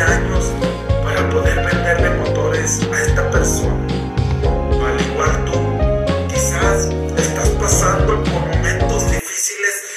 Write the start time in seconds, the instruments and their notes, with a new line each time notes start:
Already playing: string machine A#4
0.07 picked electric bass A#1, steel-string acoustic guitar A#2 F3 G#3 C#4, upright piano G#3 A#3 C#4 F4 A#4, string machine F5 G#5, kick, closed hi-hat, tambourine
0.34 steel-string acoustic guitar F3 G#3 C#4, kick, closed hi-hat, tambourine
0.61 steel-string acoustic guitar A#2 F3 G#3 C#4, synth keys C5, snare, closed hi-hat, tambourine
0.89 picked electric bass G#1, steel-string acoustic guitar F3 G#3 C#4, synth keys C#5, kick, snare, closed hi-hat, tambourine
1.16 picked electric bass F2, steel-string acoustic guitar A#2 F3 G#3 C#4, upright piano G#3 A#3 C#4 F4 A#4, synth keys C#5, closed hi-hat
1.43 picked electric bass F1, steel-string acoustic guitar F3 G#3 C#4, kick, closed hi-hat
1.58 synth keys F5
1.70 picked electric bass A#1, steel-string acoustic guitar A#2 F3 G#3 C#4, snare, closed hi-hat, tambourine
1.98 picked electric bass G#1, steel-string acoustic guitar F#3 A#3 C4, upright piano G#3 C4 D#4 F#4 A#4, synth keys D#5, string machine F#5 C6, kick, closed hi-hat, tambourine
2.24 picked electric bass G#1, steel-string acoustic guitar G#2 F#3 A#3 C4, synth keys C5, closed hi-hat, tambourine
2.52 steel-string acoustic guitar F#3 A#3 C4, synth keys A#4, closed hi-hat, tambourine
2.79 steel-string acoustic guitar G#2 F#3 A#3 C4, snare, closed hi-hat, tambourine
3.07 picked electric bass F#1, steel-string acoustic guitar F#3 A#3 C4, kick, closed hi-hat, tambourine
3.33 picked electric bass D#2, steel-string acoustic guitar G#2 F#3 A#3 C4, upright piano G#3 C4 D#4 F#4 A#4, kick, closed hi-hat, tambourine
3.61 picked electric bass C2, steel-string acoustic guitar F#3 A#3 C4, kick, closed hi-hat
3.88 steel-string acoustic guitar G#2 F#3 A#3 C4, snare, closed hi-hat, tambourine
4.16 picked electric bass C2, steel-string acoustic guitar F#3 A#3 C4, mid tom, open hi-hat, tambourine
4.31 floor tom
4.43 picked electric bass C#2, steel-string acoustic guitar C#3 F3 G#3 C4, upright piano G#3 C4 C#4 F4 B4, string machine G#4 F5, kick, closed hi-hat, tambourine
4.52 upright piano C5
4.71 steel-string acoustic guitar F3 G#3 C4, synth keys G#4, kick, closed hi-hat, tambourine
4.97 steel-string acoustic guitar C#3 F3 G#3 C4, snare, closed hi-hat, tambourine
5.25 picked electric bass C2, steel-string acoustic guitar F3 G#3 C4, kick, snare, closed hi-hat, tambourine
5.52 picked electric bass G#1, steel-string acoustic guitar C#3 F3 G#3 C4, upright piano G#3 C4 C#4 F4 C5, synth keys C5, closed hi-hat, tambourine
5.79 picked electric bass C2, steel-string acoustic guitar F3 G#3 C4, synth keys D#5, kick, closed hi-hat
6.07 picked electric bass F2, steel-string acoustic guitar C#3 F3 G#3 C4, synth keys C#5, snare, closed hi-hat, tambourine
6.34 picked electric bass C#2, steel-string acoustic guitar F3 G#3 C4, synth keys C5, closed hi-hat, tambourine
6.60 picked electric bass D#2, steel-string acoustic guitar D#3 A#3 C#4 F#4, upright piano A#3 C#4 D#4 F#4 C#5, synth keys A#4, string machine A#4 D#5 F#5, kick, closed hi-hat, tambourine
6.89 steel-string acoustic guitar A#3 C#4 F#4, closed hi-hat, tambourine
7.16 steel-string acoustic guitar D#3 A#3 C#4 F#4, synth keys A#4, snare, closed hi-hat, tambourine
7.43 picked electric bass C#2, steel-string acoustic guitar A#3 C#4 F#4, synth keys G#4, kick, closed hi-hat, tambourine
7.71 picked electric bass A#1, steel-string acoustic guitar D#3 A#3 C#4 F#4, upright piano A#3 C#4 D#4 F#4 C5, synth keys A#4, kick, closed hi-hat
7.79 upright piano C#5
7.98 picked electric bass C#2, steel-string acoustic guitar A#3 C#4 F#4, kick, closed hi-hat, tambourine
8.25 steel-string acoustic guitar D#3 A#3 C#4 F#4, snare, closed hi-hat, tambourine
8.53 picked electric bass G#1, steel-string acoustic guitar A#3 C#4 F#4, kick, closed hi-hat, tambourine
8.80 picked electric bass A#1, steel-string acoustic guitar A#2 F3 G#3 C#4, upright piano A#3 C#4 F4 G#4 C#5, string machine A#4 F5 G#5, kick, closed hi-hat, tambourine
9.07 steel-string acoustic guitar F3 G#3 C#4, kick, closed hi-hat, tambourine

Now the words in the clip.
años para poder venderle motores a esta persona. Al igual tú, quizás estás pasando por momentos difíciles,